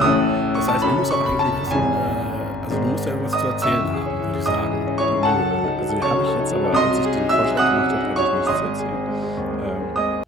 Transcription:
X:1
M:6/8
L:1/16
Q:3/8=70
K:C#m
V:1 name="Grand piano"
d'4 c' a b2 c' b a2 | g6 z4 [dd']2 | [ec'e']6 [dd']4 [cc']2 | [Afa]6 [cac']4 z2 |
[d^bd']4 [ee']2 [fd'f']4 [cc']2 | [d^bd']8- [dbd']2 [dd']2 |]
V:2 name="Grand piano" clef=bass
[A,,,A,,E,CA]6 [F,,,F,,F,CA]6 | [G,,,G,,E,CG]6 [G,,,G,,D,^B,G]6 | C,, E, G C E, G G,, E, G C E, G | C,, F, A D F, A C, F, A D F, A |
^B,,, F, G D F, G ^B,, F, G D F, G | G,,, G, G ^B, G, G D,, G, G B, G, G |]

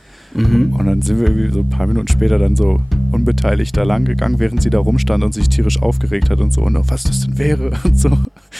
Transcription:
X:1
M:4/4
L:1/8
Q:"Swing" 1/4=145
K:Cphr
V:1 name="Upright bass" clef=bass
z2 C,,3 z C,,2- | C,, z C,,3 z C,,2- | C,, z C,,3 z C,,2- | C,, z C,,3 z C,,2- |
C,, z C,,3 z C,,2 |]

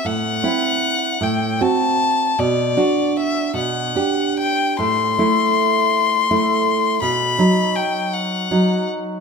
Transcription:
X:1
M:6/8
L:1/8
Q:3/8=52
K:Ador
V:1 name="Violin"
f3 g a2 | d2 e f2 g | c'6 | b2 g f2 z |]
V:2 name="Nylon-string guitar"
A,, [CE]2 A,, [CF]2 | B,, [DF]2 B,, [DG]2 | A,, [A,E]3 [A,E]2 | B,, [F,^D]3 [F,D]2 |]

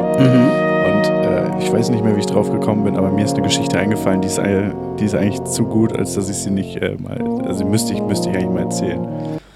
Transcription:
X:1
M:3/4
L:1/16
Q:1/4=79
K:Bbm
V:1 name="French horn"
e8 G2 A2- | A3 z B c B2 E4 | G4 F6 z2 | D8 D4 |]
V:2 name="French horn"
B,12 | B,12- | B,6 z2 =A,2 z2 | z4 E4 D4 |]
V:3 name="French horn" clef=bass
G,12- | G,4 F,4 E,2 z2 | C,8- C,2 z2 | B, C A, B, A, F, G,2 F,2 E,2 |]
V:4 name="French horn" clef=bass
E,8- E,2 z2 | D,8 G,,4 | F,,8- F,,2 z2 | B,,12 |]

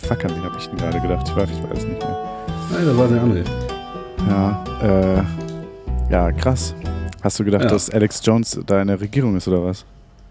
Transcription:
X:1
M:7/8
L:1/16
Q:1/4=124
K:Edor
V:1 name="Bouzouki"
B2 G4 G F3 G A3 | E2 F4 G2 G2 A3 z | B2 G4 G F3 G3 F | E12 z2 |
E2 z12 |]
V:2 name="Nylon-string guitar"
E,2 [B,EG]2 [B,EG]2 B,,2 [B,EG]2 E,2 [B,EG]2 | A,2 [EAc]2 [EAc]2 E,2 [EAc]2 A,2 [EAc]2 | B,2 [B^df]2 [FBd]2 F,2 [FBd]2 B,2 [FBd]2 | E,2 [EGB]2 [EGB]2 B,,2 [EGB]2 E,2 [EGB]2 |
[E,,B,,E,G,B,]2 z12 |]
V:3 name="Upright bass" clef=bass
E,,2 z4 B,,,4 E,,4 | A,,,2 z4 E,,4 F,,4 | B,,,2 z4 F,,4 B,,,4 | E,,2 z4 B,,,4 E,,4 |
E,,2 z12 |]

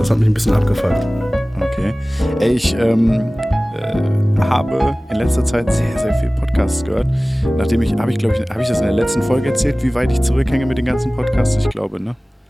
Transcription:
X:1
M:3/4
L:1/8
Q:"Swing" 1/4=138
K:E
V:1 name="Grand piano"
z2 B c e B | c c4 z | z2 d e g e | z2 d e g e |
z2 c d e2- | e4 z2 | [K:Ab] z2 c e e B- | B c2 z3 |
z2 A c c A |]
V:2 name="Grand piano"
z2 [F,B,CG] z [F,B,CD] z | z4 [D,B,CA] z | [E,G,CF]4- [E,G,CF] z | [E,G,^B,F]2 [E,G,B,E] z3 |
[E,B,DF]2 [E,B,DF] z3 | [E,=C=DF] z3 [^D,^A,^C=G]2 | [K:Ab] [E,A,CF] z3 [E,A,CF]2 | [C,_G,B,F]3 z [C,G,B,F] z |
[D,F,CE] z3 [D,F,CE]2 |]
V:3 name="Upright bass" clef=bass
A,,,2 G,,, z A,,,2 | B,,,2 C,,2 D,, z | E,,2 B,, z A,,2 | G,,2 F,, z D,,2 |
C,, z (3A,,, G,,, E,,, B,,,2 | =D,,2 =C,,2 ^D,,2 | [K:Ab] A,,2 F,,2 E,, z | A,,,2 B,,,2 C,,2 |
D,,2 B,,,2 A,,,2 |]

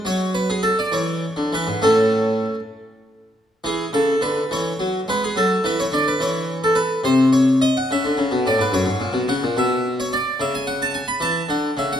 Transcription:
X:1
M:6/8
L:1/16
Q:3/8=71
K:Emix
V:1 name="Harpsichord"
c2 B G A d c4 B2 | A6 z6 | G2 A2 B2 c4 B G | A2 B c d B c3 A B2 |
=c2 ^c2 ^d f e4 =d B | c4 f2 e3 c d2 | e g f a g b a2 f2 e f |]
V:2 name="Harpsichord" clef=bass
F,6 E,3 D, E, G,, | [A,,A,C]6 z6 | E,2 C,2 D,2 E,2 F,2 G,2 | F,2 E,2 D,2 E,6 |
=C,6 ^C, D, C, B,, A,, G,, | F,, G,, ^A,, B,, C, A,, B,,6 | C,6 E,2 D,2 C,2 |]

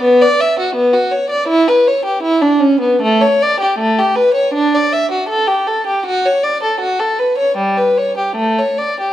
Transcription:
X:1
M:4/4
L:1/16
Q:1/4=80
K:D
V:1 name="Violin"
B, d e F B, F c d E B c G E D C B, | A, c d G A, G B c D d e F A G A G | F c d A F A B c G, B c G A, c d G |]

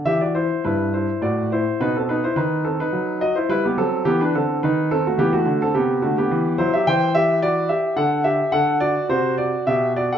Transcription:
X:1
M:3/4
L:1/16
Q:1/4=107
K:Em
V:1 name="Grand piano"
[Ge] [Fd] [Ec]2 [EB]2 [Ec]2 [Fd]2 [Ec]2 | [^DB] [CA] [DB] [Ec] [DB]2 [CA] [DB]3 [F^d] [Ec] | [EB] [B,G] [CA]2 [B,G] [DB] [CA]2 [^DB]2 [CA] [A,F] | [B,G] [A,F]2 [CA] [B,G]2 [A,F] [B,G]3 [Ec] [Ge] |
[K:Dmix] [cg]2 [Ge]2 [Fd]2 [Ge]2 [Af]2 [Ge]2 | [Af]2 [Fd]2 [Fc]2 [Fd]2 [Ge]2 [Fd] [Af] |]
V:2 name="Grand piano" clef=bass
E,4 G,,4 A,,4 | B,,4 ^D,4 F,4 | G,2 F,2 E,2 D,2 ^D,4 | E,2 D,2 C,2 D,2 E,2 F,2 |
[K:Dmix] E,8 D,4 | D,4 C,4 B,,4 |]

